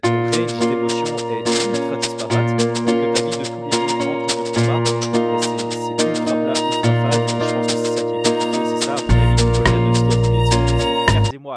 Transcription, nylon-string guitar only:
X:1
M:4/4
L:1/8
Q:"Swing 16ths" 1/4=106
K:Bbm
V:1 name="Nylon-string guitar"
[B,,F] B, [B,DF]3 [B,DF] D2 | [B,,F] B, [B,DF]3 [B,DF] D2 | [B,,F] B, [B,EF]3 [B,EF] E2 | [B,,F] B, [B,EF]3 [B,EF] E2 |
[B,,F] B, [B,DF]3 [B,DF] D2 |]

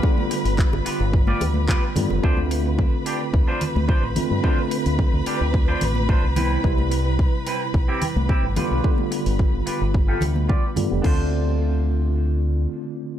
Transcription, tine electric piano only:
X:1
M:4/4
L:1/16
Q:1/4=109
K:Ddor
V:1 name="Tine electric piano"
[D,G,B,F]12- [D,G,B,F]2 [D,G,B,F]2 | [D,A,CF]12- [D,A,CF]2 [D,A,CF]2 | [D,A,CF]12- [D,A,CF]2 [C,G,B,E]2 | [C,G,EB]12- [C,G,EB]2 [D,G,B,F]2 |
[D,G,B,F]12- [D,G,B,F]2 [D,G,B,F] [D,G,B,G] | [D,A,CF]16 |]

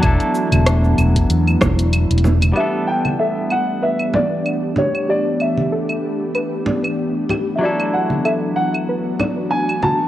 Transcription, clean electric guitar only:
X:1
M:4/4
L:1/8
Q:"Swing 16ths" 1/4=95
K:Edor
V:1 name="Clean electric guitar"
[F,DEA]6- [F,DEA] z | [G,B,DA]8- | [G,B,DA]8 | [F,DEA]8 |]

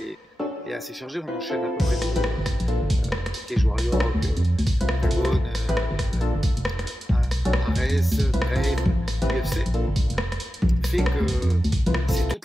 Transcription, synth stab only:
X:1
M:4/4
L:1/16
Q:"Swing 16ths" 1/4=136
K:Ddor
V:1 name="Synth stab"
z3 [^CD^FA] z6 z [=CE=FB] z [CEFA]3 | [CEGB]3 [CEGB] z4 [_B,DFA] z6 z | z3 [^CD^FA] z6 z [=CE=FB] z [CEFA]3 | z3 [CEGB] z4 [_B,DFA] z6 z |
z3 [^CD^FA] z6 z [=CE=FB] z [CEFA]3 | z3 [CEGB] z4 [_B,DFA] z6 z | z3 [^CD^FA] z6 z [=CE=FB] z [CEFA]3 |]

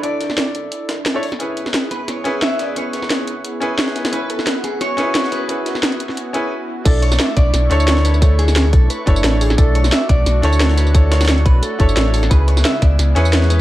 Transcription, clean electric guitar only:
X:1
M:4/4
L:1/8
Q:"Swing 16ths" 1/4=176
K:Bdor
V:1 name="Clean electric guitar"
d6 z2 | z3 B c2 e d | c6 z2 | B A2 G c3 B- |
B6 z2 | A c e d2 c2 B | A G2 A B3 G | A c e d2 c2 B |
A c2 B A3 A | B c e d2 c2 B |]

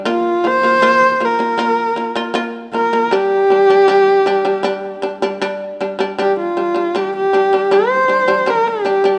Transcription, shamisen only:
X:1
M:4/4
L:1/16
Q:1/4=78
K:none
V:1 name="Shamisen"
[_B,F]2 [B,F] [B,F] [B,F]2 [B,F] [B,F] [B,F]2 [B,F] [B,F] [B,F]2 [B,F] [B,F] | [G,D]2 [G,D] [G,D] [G,D]2 [G,D] [G,D] [G,D]2 [G,D] [G,D] [G,D]2 [G,D] [G,D] | [G,D]2 [G,D] [G,D] [G,D]2 [G,D] [G,D] [G,D]2 [G,D] [G,D] [G,D]2 [G,D] [G,D] |]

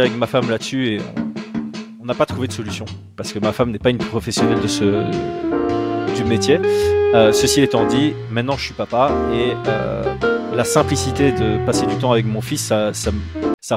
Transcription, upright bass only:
X:1
M:4/4
L:1/8
Q:"Swing" 1/4=106
K:Bb
V:1 name="Upright bass" clef=bass
z8 | z8 | B,,,2 D,,2 A,,2 G,,2 | F,,2 E,,2 B,,,2 D,,2 |
(3E,, C,, B,,, C,,2 G,,,2 F,,,2 | =E,,,2 =B,,,2 A,,,2 =E,,2 |]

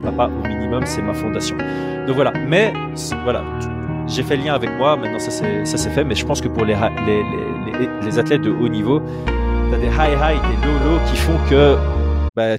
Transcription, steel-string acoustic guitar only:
X:1
M:4/4
L:1/8
Q:1/4=78
K:Bbphr
V:1 name="Steel-string acoustic guitar"
[^D,=B,^C^F]4 [D,B,CF]2 [D,B,CF]2 | [E,B,EG]4 [E,B,EG]2 [E,B,EG] [E,CEA]- | [E,CEA]4 [E,CEA]2 [E,CEA]2 | [B,,F,A,=DF]2 [F,A,DF]2 [F,A,DF]2 [F,A,DF]2 |]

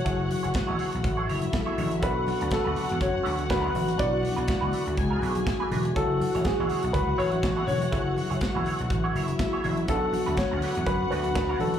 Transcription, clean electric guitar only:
X:1
M:4/4
L:1/16
Q:"Swing 16ths" 1/4=122
K:F#m
V:1 name="Clean electric guitar"
[A,EGc]2 z [A,EGc] z [A,EGc] [A,EGc] z2 [A,EGc] [A,EGc] z2 [A,EGc] [A,EGc]2 | [A,DFB]2 z [A,DFB] z [A,DFB] [A,DFB] z3 [A,DFB]2 z [A,DFB]2 z | [A,DFB]2 z [A,DFB] z [A,DFB] [A,DFB] z2 [A,DFB] [A,DFB] z2 [A,DFB] [A,DFB]2 | [A,EGc]2 z [A,EGc] z [A,EGc] [A,EGc] z3 [A,EGc]2 z [A,EGc]2 z |
[A,EGc]2 z [A,EGc] z [A,EGc] [A,EGc] z2 [A,EGc] [A,EGc] z2 [A,EGc] [A,EGc]2 | [A,DFB]2 z [A,DFB] z [A,DFB] [A,DFB] z3 [A,DFB]2 z [A,DFB]2 z |]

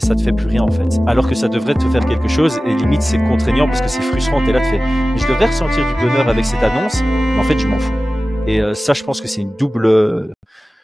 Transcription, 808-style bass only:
X:1
M:4/4
L:1/16
Q:1/4=139
K:Am
V:1 name="808-style bass" clef=bass
A,,,6 E,,4 ^G,,, E,, z4 | D,,6 z4 D,,3 E,,3/2 D,,3/2 | F,,,4 z2 F,,,8- F,,,2 | E,,,6- E,,, B,,3 E,,,4 z2 |
A,,,16 | z16 |]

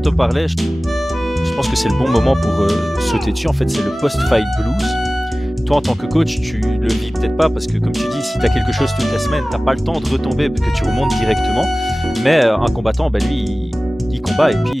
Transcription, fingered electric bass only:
X:1
M:4/4
L:1/16
Q:"Swing 16ths" 1/4=114
K:Bm
V:1 name="Fingered electric bass" clef=bass
E,,8 z2 E,, z B,,, z C,, z | E,,8 z2 C,,2 z3 C,, | B,,,8 z2 B,,, z F,, z A,,, z | B,,,8 z2 A,,,2 z3 B,,, |
G,,,8 z2 G,,, z D,, z F,,, z | F,,,8 z2 E,,,2 z3 F,,, | B,,,8 z2 B,,, z F,, z A,,, z |]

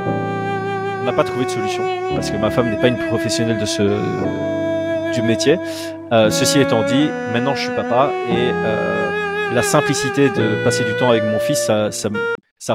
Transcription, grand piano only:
X:1
M:4/4
L:1/8
Q:"Swing" 1/4=58
K:Gphr
V:1 name="Grand piano"
[=A,,=E,G,=B,CD]4 [D,,D,^F,C=E]4 | [G,,D,=A,=B,=E]4 [=E,B,_DE]4 | [F,,F,A,Eg]4 [B,,F,_CDA]4 |]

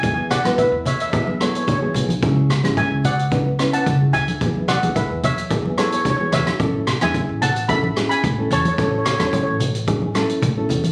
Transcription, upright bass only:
X:1
M:4/4
L:1/16
Q:1/4=110
K:A
V:1 name="Upright bass" clef=bass
E,,3 B,,,2 E,,6- E,, E,2 B,,,2 | C,,3 G,,,2 C,,6- C,, C,2 D,,2 | E,,3 B,,,2 E,,6- E,, E,2 E,,2 | A,,,3 E,,2 A,,,6- A,,, A,,2 E,,2 |
A,,,3 E,,2 A,,,6- A,,, A,,2 E,,2 |]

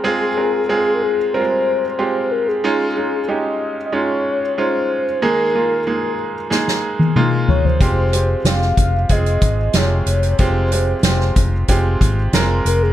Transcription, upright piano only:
X:1
M:4/4
L:1/8
Q:1/4=93
K:Fm
V:1 name="Upright piano"
[A,CFA] [A,CFB] [A,CFA] z [G,A,CFB] z [A,CFG] z | [A,DEF] [A,DEF] [A,DEG] z [A,DEF] z [A,DEF] z | [A,B,EA] [A,B,EF] [A,B,EA] z [A,B,EA] z [A,B,EF] z | [A,CFG] [A,CFG] [A,CFG] z [A,CFA] z [C,A,FG] z |
[A,CFG] [A,CFG] [A,CFG] z [A,CFG] z [A,CFB] z |]
V:2 name="Upright piano" clef=bass
z8 | z8 | E,3 z4 z | z8 |
z8 |]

